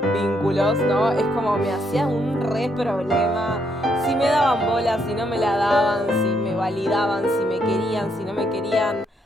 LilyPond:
\new Staff \with { instrumentName = "Upright piano" } { \time 4/4 \key g \minor \tempo 4 = 80 << { b'8. c''16 b'16 g'16 a'8 g'4. r8 | f''4 g''16 f''16 ees''16 g''16 f''4. d''8 | c''4. bes'8 a'4. e''8 | } \\ { g,8 d8 <b d' g'>8 b8 g,8 d8 <b d' g'>8 b8 | f,8 c8 <c' f' a'>8 c'8 f,8 c8 <c' f' a'>8 c'8 | a,8 e8 <c' e' a'>8 c'8 a,8 e8 <c' e' a'>8 c'8 | } >> }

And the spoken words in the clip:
vínculos, ¿no? Es como me hacía un re problema. Si me daban bola, si no me la daban, si me validaban, si me querían, si no me querían.